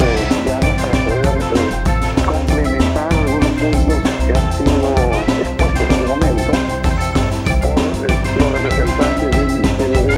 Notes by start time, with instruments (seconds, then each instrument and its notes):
0.00 upright bass C2, steel-string acoustic guitar C3 E3 G3 C4 E4 C5, clean electric guitar D5, honky-tonk piano G5, kick, crash
0.14 steel-string acoustic guitar G3 C4 E4 C5, honky-tonk piano C5 E5 A5, clean electric guitar E5, snare, closed hi-hat
0.30 upright bass E2, steel-string acoustic guitar G3 C4 E4 C5, honky-tonk piano C5 E5 A5, snare, closed hi-hat
0.45 upright bass G2, steel-string acoustic guitar C4 E4 C5, honky-tonk piano C5 E5 A5, closed hi-hat
0.50 steel-string acoustic guitar G3
0.61 upright bass G2, steel-string acoustic guitar C3 E3 G3 C4 E4 C5, honky-tonk piano C5 E5 G5, clean electric guitar D5, kick, snare, closed hi-hat
0.77 steel-string acoustic guitar G3 C4 E4 C5, honky-tonk piano C5 E5 G5, clean electric guitar C5, snare, closed hi-hat
0.93 upright bass A2, steel-string acoustic guitar G3 C4 E4 C5, honky-tonk piano C5 E5 G5, clean electric guitar D5, kick, snare, closed hi-hat
1.08 upright bass A#2, steel-string acoustic guitar G3 C4 E4 C5, honky-tonk piano C5 E5 G5, clean electric guitar C5, closed hi-hat
1.23 upright bass F1, steel-string acoustic guitar F3 A3 C4 F4 A4, clean electric guitar A4, honky-tonk piano C5 F5 A5, kick, closed hi-hat
1.35 steel-string acoustic guitar A4, clean electric guitar C5
1.40 steel-string acoustic guitar C4 F4, clean electric guitar A4, honky-tonk piano C5 F5 A5, snare, closed hi-hat
1.54 upright bass F1, steel-string acoustic guitar A3 C4 F4 A4, honky-tonk piano C5 F5 C6, clean electric guitar C5, snare, closed hi-hat
1.69 upright bass F1, steel-string acoustic guitar C4 F4 A4, honky-tonk piano C5 F5, closed hi-hat
1.73 honky-tonk piano G5
1.85 upright bass A1, steel-string acoustic guitar F3 A3 C4 F4 A4, clean electric guitar A4, honky-tonk piano C5 F5 A5, kick, closed hi-hat
2.01 steel-string acoustic guitar C4 F4 A4, honky-tonk piano C5 F5 A5, snare, closed hi-hat
2.17 upright bass D2, steel-string acoustic guitar A3 C4 F4 A4, honky-tonk piano C5 F5 G5, kick, snare, closed hi-hat
2.31 steel-string acoustic guitar C4 F4 A4, honky-tonk piano C5 F5, snare, closed hi-hat
2.35 honky-tonk piano G5
2.47 upright bass C2, steel-string acoustic guitar C3 E3 G3 C4 E4 C5, honky-tonk piano C5 E5 G5, clean electric guitar D5, kick, closed hi-hat
2.63 steel-string acoustic guitar G3 C4 E4 C5, honky-tonk piano C5 E5, clean electric guitar E5, closed hi-hat
2.67 honky-tonk piano G5
2.78 upright bass E2, steel-string acoustic guitar G3 C4 E4 C5, honky-tonk piano C5 E5 A5, snare, closed hi-hat
2.94 upright bass G2, steel-string acoustic guitar G3 C4 E4 C5, honky-tonk piano C5 E5 G5, closed hi-hat
3.10 upright bass G2, steel-string acoustic guitar C3 E3 G3 C4 E4 C5, honky-tonk piano C5 E5 A#5, clean electric guitar D5, kick, snare, closed hi-hat
3.25 steel-string acoustic guitar G3 C4 E4 C5, honky-tonk piano C5 E5 G5, clean electric guitar C5, closed hi-hat
3.40 upright bass A2, steel-string acoustic guitar G3 C4 E4 C5, honky-tonk piano C5 E5 A#5, clean electric guitar D5, kick, snare, closed hi-hat
3.56 upright bass A#2, steel-string acoustic guitar G3 C4 E4 C5, clean electric guitar C5, honky-tonk piano C5 E5 A5, snare, closed hi-hat
3.72 upright bass C2, steel-string acoustic guitar C3 E3 G3 C4 E4 C5, clean electric guitar A4, honky-tonk piano C5 E5 G5, kick, closed hi-hat
3.88 steel-string acoustic guitar G3 C4 E4 C5, clean electric guitar A4, honky-tonk piano C5 E5 A#5, closed hi-hat
4.03 upright bass C2, steel-string acoustic guitar G3 C4 E4 C5, honky-tonk piano C5 E5 G5, clean electric guitar C5, snare, closed hi-hat
4.19 upright bass C2, steel-string acoustic guitar G3 C4 E4 C5, honky-tonk piano C5 E5 A#5, closed hi-hat
4.34 upright bass E2, steel-string acoustic guitar C3 E3 G3 C4 E4 C5, clean electric guitar A4, honky-tonk piano C5 E5 G5, kick, snare, closed hi-hat
4.49 steel-string acoustic guitar E4 C5, honky-tonk piano C5 E5 G5, closed hi-hat
4.54 steel-string acoustic guitar G3 C4
4.65 upright bass E2, steel-string acoustic guitar G3 C4 E4 C5, honky-tonk piano C5 E5 A5, kick, snare, closed hi-hat
4.80 steel-string acoustic guitar G3 C4 E4 C5, honky-tonk piano C5 E5 G5, snare, closed hi-hat
4.96 upright bass F1, steel-string acoustic guitar F3 A3 C4 F4 C5, honky-tonk piano C5 F5 A5, clean electric guitar D5, kick, closed hi-hat
5.11 steel-string acoustic guitar F4 C5, honky-tonk piano C5 F5 C6, clean electric guitar E5, snare, closed hi-hat
5.16 steel-string acoustic guitar C4
5.27 upright bass A1, steel-string acoustic guitar A3 C4 F4 C5, honky-tonk piano C5 F5 A5, snare, closed hi-hat
5.43 upright bass C2, steel-string acoustic guitar C4 F4 C5, honky-tonk piano C5 F5 A5, closed hi-hat
5.57 upright bass C2, steel-string acoustic guitar F3 A3 C4 F4 C5, honky-tonk piano C5 F5 A5, clean electric guitar D5, kick, snare, closed hi-hat
5.75 steel-string acoustic guitar C4 F4 C5, honky-tonk piano C5 F5 G5, clean electric guitar C5, snare, closed hi-hat
5.89 upright bass D2, steel-string acoustic guitar A3 C4 F4 C5, honky-tonk piano C5 F5 A5, clean electric guitar D5, kick, snare, closed hi-hat
6.06 upright bass D2, steel-string acoustic guitar F4 C5, honky-tonk piano C5 F5 A5, clean electric guitar C5, closed hi-hat
6.10 steel-string acoustic guitar C4
6.22 upright bass C2, steel-string acoustic guitar C3 E3 G3 C4 E4 C5, clean electric guitar A4, honky-tonk piano C5 E5 G5, kick, closed hi-hat
6.37 steel-string acoustic guitar G3 C4 E4 C5, clean electric guitar A4, honky-tonk piano C5 E5 G5, closed hi-hat
6.52 upright bass C2, steel-string acoustic guitar C4 E4 C5, honky-tonk piano C5 E5 G5, clean electric guitar C5, snare, closed hi-hat
6.67 upright bass C2, steel-string acoustic guitar G3 C4 E4 C5, honky-tonk piano C5 E5 G5, closed hi-hat
6.83 upright bass E2, steel-string acoustic guitar C3 E3 G3 C4 E4 C5, clean electric guitar A4, honky-tonk piano C5 E5 G5, kick, snare, closed hi-hat
6.91 clean electric guitar C5
6.98 steel-string acoustic guitar G3 C4 E4 C5, clean electric guitar A4, honky-tonk piano C5 E5, closed hi-hat
7.02 honky-tonk piano G5
7.15 upright bass G2, steel-string acoustic guitar G3 C4 E4 C5, honky-tonk piano C5 E5 G5, kick, snare, closed hi-hat
7.30 steel-string acoustic guitar G3 C4 E4 C5, honky-tonk piano C5 E5 A5, snare, closed hi-hat
7.45 upright bass C2, steel-string acoustic guitar C3 E3 G3 C4 E4 C5, honky-tonk piano C5 E5, clean electric guitar D5, kick, closed hi-hat
7.50 honky-tonk piano G5
7.61 steel-string acoustic guitar G3 C4 E4 C5, honky-tonk piano C5 E5 G5, clean electric guitar E5, closed hi-hat
7.77 upright bass E2, steel-string acoustic guitar G3 C4 E4 C5, honky-tonk piano C5 E5 G5, snare, closed hi-hat
7.93 upright bass G2, steel-string acoustic guitar G3 C4 E4 C5, honky-tonk piano C5 E5 A#5, closed hi-hat
8.09 upright bass G2, steel-string acoustic guitar C3 E3 G3 C4 E4 C5, honky-tonk piano C5 E5 G5, clean electric guitar D5, kick, snare, closed hi-hat
8.24 steel-string acoustic guitar G3 C4 E4 C5, clean electric guitar C5, honky-tonk piano C5 E5 A#5, snare, closed hi-hat
8.39 upright bass A2, honky-tonk piano C5 E5 A#5, steel-string acoustic guitar C5, clean electric guitar D5, kick, snare, closed hi-hat
8.54 upright bass A#2, steel-string acoustic guitar G3 C4 E4 C5, clean electric guitar C5, honky-tonk piano C5 E5 A5, snare, closed hi-hat
8.65 clean electric guitar E5 G5
8.70 upright bass C2, steel-string acoustic guitar C3 E3 G3 C4 E4 C5, honky-tonk piano C5 E5 G5, kick, closed hi-hat
8.85 steel-string acoustic guitar C4 E4 C5, clean electric guitar C5, honky-tonk piano C5 E5 G5, snare, closed hi-hat
8.89 steel-string acoustic guitar G3
9.00 upright bass C2, steel-string acoustic guitar G3 C4, honky-tonk piano C5 E5 G5, clean electric guitar E5, snare, closed hi-hat
9.04 steel-string acoustic guitar E4 C5
9.16 upright bass C2, steel-string acoustic guitar G3 C4 E4 C5, honky-tonk piano C5 E5 G5, closed hi-hat
9.32 upright bass E2, steel-string acoustic guitar C3 E3 G3 C4 E4 C5, honky-tonk piano C5 E5 G5, clean electric guitar E5, kick, snare, closed hi-hat
9.48 steel-string acoustic guitar G3 C4 E4 C5, honky-tonk piano C5 E5 G5, closed hi-hat
9.63 upright bass G2, steel-string acoustic guitar G3 C4 E4 C5, honky-tonk piano C5 E5 A5, kick, snare, closed hi-hat
9.78 steel-string acoustic guitar G3 C4 E4 C5, honky-tonk piano C5 E5 A#5, snare, closed hi-hat
9.93 upright bass G1, steel-string acoustic guitar G3 D4 G4 B4, honky-tonk piano B4 D5 G5, clean electric guitar E5, kick, closed hi-hat
10.09 steel-string acoustic guitar D4 G4 B4, honky-tonk piano B4 D5 A5, clean electric guitar G5, snare, closed hi-hat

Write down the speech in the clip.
eh, llanos para poder eh, complementar algunos puntos que han sido expuestos hace un momento por los representantes del Ministerio de